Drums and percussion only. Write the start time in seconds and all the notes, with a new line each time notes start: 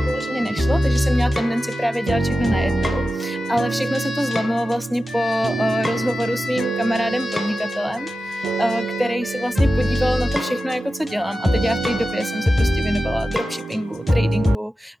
0.08 shaker
0.20 closed hi-hat, shaker
0.45 shaker
0.58 closed hi-hat, shaker
0.82 shaker
0.95 closed hi-hat, shaker
1.20 shaker
1.32 closed hi-hat, shaker
1.36 cross-stick
1.57 shaker
1.69 closed hi-hat, shaker
1.93 shaker
2.07 closed hi-hat, shaker
2.31 shaker
2.44 closed hi-hat, shaker
2.69 shaker
2.83 cross-stick, closed hi-hat, shaker
3.08 shaker
3.20 closed hi-hat, shaker
3.45 shaker
3.57 closed hi-hat, shaker
3.82 shaker
3.95 closed hi-hat, shaker
4.20 shaker
4.31 closed hi-hat, shaker
4.36 cross-stick
4.57 shaker
4.69 closed hi-hat, shaker
4.94 shaker
5.07 closed hi-hat, shaker
5.31 shaker
5.44 closed hi-hat, shaker
5.69 shaker
5.84 cross-stick, closed hi-hat, shaker
6.08 shaker
6.20 closed hi-hat, shaker
6.45 shaker
6.58 closed hi-hat, shaker
6.82 shaker
6.95 closed hi-hat, shaker
7.20 shaker
7.32 closed hi-hat, shaker
7.36 cross-stick
7.57 shaker
7.69 closed hi-hat, shaker
7.93 shaker
8.07 closed hi-hat, shaker
8.32 shaker
8.45 closed hi-hat, shaker
8.69 shaker
9.58 kick, closed hi-hat, shaker
9.82 shaker
9.95 closed hi-hat, shaker
10.20 shaker
10.31 closed hi-hat, shaker
10.36 cross-stick
10.58 shaker
10.70 closed hi-hat, shaker
10.94 shaker
11.07 closed hi-hat, shaker
11.31 shaker
11.45 kick, closed hi-hat, shaker
11.69 shaker
11.84 cross-stick, closed hi-hat, shaker
12.08 shaker
12.20 closed hi-hat, shaker
12.45 kick, shaker
12.58 kick, closed hi-hat, shaker
12.82 shaker
12.95 closed hi-hat, shaker
13.20 shaker
13.31 closed hi-hat, shaker
13.36 cross-stick
13.58 shaker
13.70 closed hi-hat, shaker
13.94 shaker
14.07 kick, closed hi-hat, shaker
14.31 shaker
14.44 kick, closed hi-hat, shaker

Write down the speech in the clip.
bylo, že mě nešlo, takže jsem měla tendenci právě dělat všechno najednou. Ale všechno se to zlomilo vlastně po uh, rozhovoru s mým kamarádem podnikatelem, který se vlastně podíval na to všechno, jako co dělám. A teď já v té době jsem se prostě věnovala dropshippingu, tradingu,